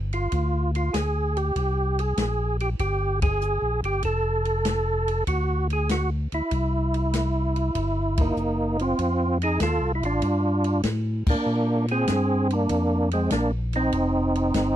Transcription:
Already playing: G1
0.13 F4, ride
0.32 D2, kick, ride
0.75 F4, ride
0.93 D2 G#4, snare, hi-hat pedal, ride
1.37 G4, ride
1.56 C2, kick, ride
1.99 G#4, ride
2.17 A#1, snare, hi-hat pedal, ride
2.60 G4, ride
2.79 G1 G4, kick, ride
3.22 G#4, kick, ride
3.41 hi-hat pedal
3.62 A#1
3.83 G1 G4, ride
4.03 F1 A4, kick, ride
4.45 ride
4.65 snare, hi-hat pedal, ride
5.08 ride
5.27 D2 F#4, kick, ride
5.70 G#4, ride
5.89 F#4, snare, hi-hat pedal, ride
6.32 D2 E4, ride
6.51 C2, kick, ride
6.94 ride
7.13 snare, hi-hat pedal, ride
7.56 ride
7.75 G1, kick, ride
8.17 A#3 D#4, kick, ride
8.37 F#1, hi-hat pedal
8.79 C4 F4, ride
8.99 F2, kick, ride
9.42 D#4 G#4, ride
9.60 D#2 F4 A4, kick, snare, hi-hat pedal, ride
9.81 C2
9.95 E4
10.02 A1 F4, ride
10.06 D4
10.22 G2, kick, ride
10.64 ride
10.83 A2, kick, snare, hi-hat pedal, ride
11.26 A2 A#3 D4, kick, crash
11.46 A#2
11.88 C4 G#4, ride
12.07 G2, kick, snare, hi-hat pedal, ride
12.50 A#3 D4, ride
12.69 F2, kick, ride
13.11 G#3 C4, ride
13.30 A#1 A#3 D4, kick, snare, hi-hat pedal, ride
13.73 C4 D#4, ride
13.92 F1, kick, ride
14.35 ride
14.54 G1, kick, snare, hi-hat pedal, ride

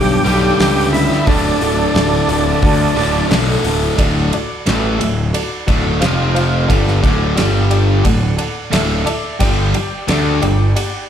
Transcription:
Already playing: B1 G2 D3 G3 B3 D4 G4 A4
0.24 B1 G2 D3 G3 B3 D4 G4, open hi-hat
0.58 C#2 G2 D3 G3 B3 D4 G4, snare, open hi-hat
0.92 G3 B3 D4 E4 G4, open hi-hat
1.12 snare
1.25 D1 D2 A2 D3 A3 D4 F#4 A4, kick, open hi-hat
1.60 D1 A3 D4 F#4 A4, open hi-hat
1.94 D1 A3 D4 F#4 A4, snare, open hi-hat
2.28 D1 A3 D4 F#4 A4, open hi-hat
2.62 D2 A3 D4 F#4 A4, kick, open hi-hat
2.94 D1 D2 A2 D3 A3 D4 F#4 A4, open hi-hat
3.28 B1 D2 A2 D3 A3 D4 F#4 A4, snare, open hi-hat
3.64 D1 A3 D4 F#4 A4, open hi-hat
3.97 D1 D2 A2 D3 F#4 A4 D5, kick, ride
4.32 F#4 A4 D5, muted distorted electric guitar stroke, muted picked electric bass stroke, ride
4.66 A1 A2 E3 A3 F#4 A4 D5, snare, ride
4.99 D1 D2 A2 F#4 A4 E5, ride
5.33 F#4 A4 D5, ride
5.66 D1 D2 A2 D3 F#4 A4 D5, kick, ride
6.00 F1 F2 C3 F3 F4 C5 F5, snare, ride
6.34 F4 C5 F5, ride
6.67 G1 G2 D3 G3 A4 D5 F#5, kick, ride
6.87 snare
7.01 D1 D2 A2 D3 A4 D5 F#5, kick, ride
7.36 G1 G2 D3 G3 G4 D5 G5, snare, ride
7.70 G4 D5 G5, ride
8.04 D1 D2 A2 A4 D5 F#5, kick, ride
8.37 A4 D5 F#5, ride
8.71 D1 D2 A2 D3 A4 D5 E5, snare, ride
9.05 A4 D5 E5, muted distorted electric guitar stroke, muted picked electric bass stroke, ride
9.39 G1 G2 D3 G3 G4 D5 G5, kick, ride
9.74 G4 D5 G5, muted distorted electric guitar stroke, muted picked electric bass stroke, ride
10.08 D2 D3 A3 D4 G4 D5 E5, snare, ride
10.41 G1 G2 D3 G4 D5 G5, ride
10.75 G4 D5 F#5, ride

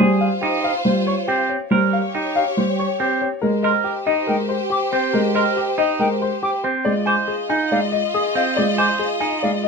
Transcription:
0.00 G3 F4 G#4 C5
0.21 F5
0.41 D#4 G4
0.64 F5
0.85 G3 C5
1.07 C#5 C#6
1.28 C4 G4
1.49 C#5
1.71 G3 G4 A#4 C5 C#5
1.93 F5
2.15 D#4 G4
2.35 F5
2.57 G3 C5
2.78 C#5 C#6
3.00 C4 G4
3.21 C#5
3.42 G#3 G4 A#4 C5
3.63 A#4 D#5 C6
3.84 G4
4.06 D#4 D#5
4.27 G#3 A#4 G5
4.49 C5
4.70 G4 D6
4.92 C4 C5
5.13 G#3 A#4
5.35 A#4 D#5 C6
5.57 G4
5.78 D#4 D#5
5.99 G#3 A#4 G5
6.22 C5
6.43 G4 D6
6.64 C4 C5
6.85 G#3 F4 D5 D#5
7.06 C5 G#5 D6
7.28 G#4
7.49 D#4 G#5
7.71 G#3 D5 F5
7.92 D#5
8.14 G#4 D#6
8.35 C4 D#5 F5
8.57 G#3 D5
8.78 C5 G#5 D6
8.99 G#4
9.20 D#4 G#5
9.43 G#3 D5 F5
9.64 D#5

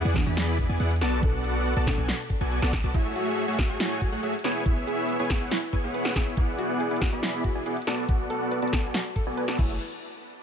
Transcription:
Already playing: E3 D4 F#4 G#4
0.05 E2 B3 E4 G#4 D5 F#5, closed hi-hat
0.10 E3, closed hi-hat
0.15 D4 F#4 G#4, kick, snare, closed hi-hat
0.26 E2 B3 E4 G#4 D5 B5
0.37 snare, closed hi-hat
0.58 kick, closed hi-hat
0.69 E2 B3 E4 G#4 D5 G#5
0.80 E2 B3 E4 G#4 D5 F#5, closed hi-hat
0.91 closed hi-hat
0.96 closed hi-hat
1.01 B1 B3 F#4 A4 D5 A5, snare, closed hi-hat
1.21 B1 B2 B3 D4 F#4 A4 D5 F#5, kick, closed hi-hat
1.25 A4
1.44 closed hi-hat
1.66 closed hi-hat
1.76 B1 B3 F#4 A4 D5 A5, closed hi-hat
1.82 B2, closed hi-hat
1.87 B3 D4 A4, kick, snare, closed hi-hat
1.98 B1 B3 F#4 A4 D5 G#5
2.09 snare, closed hi-hat
2.30 kick, closed hi-hat
2.41 B1 B3 F#4 A4 D5 G#5
2.52 closed hi-hat
2.62 B1 B3 F#4 A4 D5 A5, snare, closed hi-hat
2.68 closed hi-hat
2.73 kick, snare, closed hi-hat
2.84 B1 B3 F#4 A4 D5 A5
2.94 A3 E4 F#4 G#4 C#5 E5, kick, closed hi-hat
3.16 F#4, closed hi-hat
3.37 G#4, closed hi-hat
3.48 A3 F#4 G#4 C#5 E5, closed hi-hat
3.53 closed hi-hat
3.59 F#4, kick, snare, closed hi-hat
3.70 A3 F#4 G#4 C#5 G#5
3.80 E4, snare, closed hi-hat
4.01 F#4, kick, closed hi-hat
4.12 A3 F#4 G#4 C#5 F#5
4.23 A3 F#4 G#4 C#5 E5, closed hi-hat
4.34 closed hi-hat
4.39 closed hi-hat
4.44 B3 E4 G#4 C#5 G#5, snare, closed hi-hat
4.66 B3 E4 C#5, kick, closed hi-hat
4.87 G#4, closed hi-hat
5.09 B4, closed hi-hat
5.19 B3 E4 G#4 C#5 G#5, closed hi-hat
5.25 closed hi-hat
5.30 G#4, kick, snare, closed hi-hat
5.41 B3 E4 G#4 C#5 F#5
5.51 E4, snare, closed hi-hat
5.73 B3 E4 G#4 C#5 G#5, kick, closed hi-hat
5.84 B3 E4 G#4 C#5 F#5
5.94 B4, closed hi-hat
6.05 snare, closed hi-hat
6.10 closed hi-hat
6.16 B3 E4 G#4 E5, kick, snare, closed hi-hat
6.37 B3 E4 G#4 D5 F#5, kick, closed hi-hat
6.59 F#4, closed hi-hat
6.80 G#4, closed hi-hat
6.91 B3 E4 G#4 D5 F#5, closed hi-hat
6.96 closed hi-hat
7.01 F#4, kick, snare, closed hi-hat
7.12 B3 E4 G#4 D5 B5
7.23 E4, snare, closed hi-hat
7.44 F#4, kick, closed hi-hat
7.55 B3 E4 G#4 D5 G#5
7.66 B3 E4 G#4 D5 F#5, closed hi-hat
7.77 closed hi-hat
7.82 closed hi-hat
7.87 B3 F#4 A4 D5 A5, snare, closed hi-hat
8.09 B3 F#4 A4 F#5, kick, closed hi-hat
8.30 A4, closed hi-hat
8.51 B4, closed hi-hat
8.62 B3 F#4 A4 D5 A5, closed hi-hat
8.68 closed hi-hat
8.73 A4, kick, snare, closed hi-hat
8.84 B3 F#4 A4 D5 G#5
8.94 F#4, snare, closed hi-hat
9.16 A4, kick, closed hi-hat
9.27 B3 F#4 A4 D5 G#5
9.37 B4, closed hi-hat
9.48 B3 F#4 A4 D5 A5, snare, closed hi-hat
9.53 closed hi-hat
9.59 F#1 A3 E4 F#4 G#4 C#5 E5, kick, crash

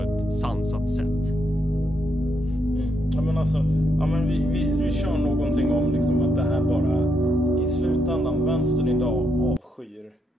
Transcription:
Already playing: G#1 D#2 B3 D#4 G#4 D#5
3.30 D4
3.44 D5
4.54 F#4

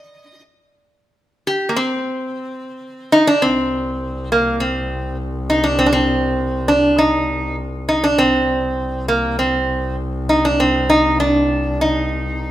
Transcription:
Already playing: D#5
1.47 G4
1.69 A#3
1.76 C4
3.12 D#4
3.27 D4
3.42 C2 C4
4.32 A#3
4.60 C4
5.50 D#4
5.64 D4
5.79 C4
5.86 D4
5.93 C4
6.68 D4
6.98 D#4
7.89 D#4
8.04 D4
8.18 C2 C4
9.08 A#3
9.39 C4
10.29 D#4
10.45 D4
10.60 C4
10.90 D#4
11.20 D4
11.81 D#4

